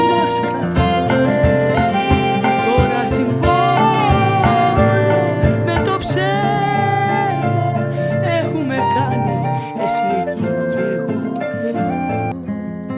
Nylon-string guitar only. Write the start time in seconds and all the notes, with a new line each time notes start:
Already playing: A#3 D4 F4
0.09 F2
0.43 A#3 D4 F4
0.76 F2
1.08 A3 C4 F4
1.44 C3
1.76 A3 C4 F4
2.10 C3
2.43 A3 C4 F4
2.77 C3
3.12 A3 C4 F4
3.45 D3
3.79 A3 D4 F4
4.12 A2
4.45 A3 D4 F4
4.78 A2
5.11 A3 D4 F4
5.44 A2
5.76 A3 D4 F4
6.10 D3
6.41 A3 D4 F4
6.75 A2
7.08 A3 D4 F4
7.42 A2
7.75 A3 D4 F4
8.10 A2
8.42 A3 D4 F4
8.77 G2
9.10 A#3 D4 G4
9.43 D3
9.75 A#3 D4 G4
10.09 F2
10.41 A3 C4 F4
10.74 C3
11.07 A3 C4 F4
11.41 D3
11.73 A3 D4 F4
12.07 A2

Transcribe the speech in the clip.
μας καυτό. Τώρα συμβόλο με το ψέμα έχουμε κάνει. Εσύ εκεί και εγώ εδώ.